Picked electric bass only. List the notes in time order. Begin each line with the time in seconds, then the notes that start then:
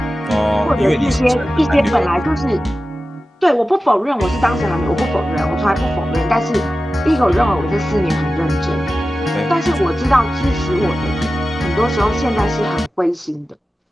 Already playing: D#3
0.31 D#2
0.70 D#2
1.09 D#2
1.48 D#2
1.87 D#2
2.26 D#2
4.21 D#2
4.60 D#2
4.98 D#2
5.37 D#2
5.76 D#2
6.15 D#3
6.54 D#2
6.93 D#2
7.32 D#2
7.71 D#2
8.10 D#2
8.49 D#2
8.88 D#2
9.26 D#3
9.66 D#2
10.05 D#2
10.44 D#2
10.82 D#2
11.21 D#2
11.60 D#2
11.99 D#2
12.39 D#3
12.77 D#2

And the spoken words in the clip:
哦，或者一些一些本来就是，对，我不否认我是当时韩流，我不否认，我从来不否认。但是第一个，我认为我这四年很认真。对，但是我知道支持我的人，很多时候现在是很灰心的。